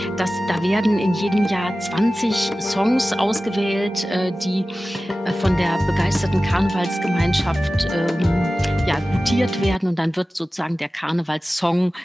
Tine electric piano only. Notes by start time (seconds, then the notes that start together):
Already playing: G3 F4 G4 A4 A#4 F5
2.30 G3 G4 A4 A#4 F5
2.64 G3 G4 A4 A#4
2.68 F5
5.09 G3 G4 A4 A#4 F5
5.43 G3 D4 G4 A#4
5.47 F5
7.88 G3 D4 A4 A#4 F5
8.22 G3 D4 A4 A#4
8.26 F5